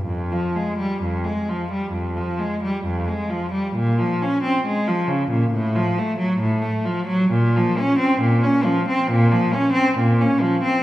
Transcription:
\new Staff \with { instrumentName = "Cello" } { \clef bass \time 4/4 \key f \minor \tempo 4 = 67 f,16 f16 aes16 g16 f,16 aes16 f16 g16 f,16 f16 aes16 g16 f,16 aes16 f16 g16 | bes,16 f16 des'16 c'16 aes16 f16 des16 bes,16 a,16 f16 a16 ges16 a,16 a16 f16 ges16 | bes,16 f16 des'16 c'16 bes,16 des'16 f16 c'16 bes,16 f16 des'16 c'16 bes,16 des'16 f16 c'16 | }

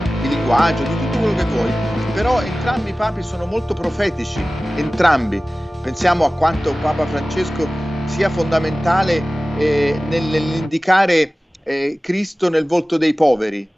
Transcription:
<<
  \new Staff \with { instrumentName = "Transistor combo organ" } { \time 4/4 \key d \minor \tempo 4 = 111 <e' a' c''>1 | <f' a' d''>1~ | <f' a' d''>1 | <f' a' d''>1~ |
<f' a' d''>1 | }
  \new Staff \with { instrumentName = "Distorted electric guitar" } { \clef bass \time 4/4 \key d \minor <a, e a>8 <a, e a>8 <a, e a>8 <a, e a>8 <a, e a>8 <a, e a>8 <a, e a>8 <a, e a>8 | <d, a, d>8 <d, a, d>8 r2. | <d, a, d>8 <d, a, d>8 r2. | <d, a, d>1~ |
<d, a, d>1 | }
  \new Staff \with { instrumentName = "Fingered electric bass" } { \clef bass \time 4/4 \key d \minor a,,8 a,,8 a,,8 a,,8 a,,8 a,,8 a,,8 a,,8 | d,,8 d,,8 d,,8 a,,8 d,,8 d,,8 d,,8 d,,8 | d,,8 a,,8 d,,8 d,,8 d,,8 d,,8 d,,8 f,,8 | d,,1~ |
d,,1 | }
  \new DrumStaff \with { instrumentName = "Drums" } \drummode { \time 4/4 <bd cymr>16 sn16 cymr8 <cymr sn>8 cymr8 cymr8 <bd cymr>8 sn16 sn16 sn16 sn16 | <cymc bd>8 hho8 <hho sn>8 hho8 hho8 hho8 <hho sn>8 hho8 | <hho bd>8 hho8 <hho sn>8 hho8 hho8 hho8 <hho sn>8 hho8 | <cymc bd tomfh>4 r4 r4 r4 |
r4 r4 r4 r4 | }
>>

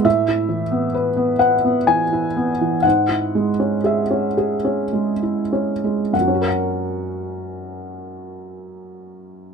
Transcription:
\new Staff \with { instrumentName = "Felt piano" } { \time 3/4 \key cis \phrygian \tempo 4 = 56 << { e''4. fis''8 gis''4 | fis''4 e''8 r4. | <fis, fis cis' fis' ais' fis''>2. | } \\ { a,16 e'16 e16 b16 b'16 b16 b'16 b16 e16 e'16 b16 e16 | gis,16 e'16 gis16 cis'16 gis'16 cis'16 gis'16 cis'16 gis16 e'16 cis'16 gis16 | r2. | } >> }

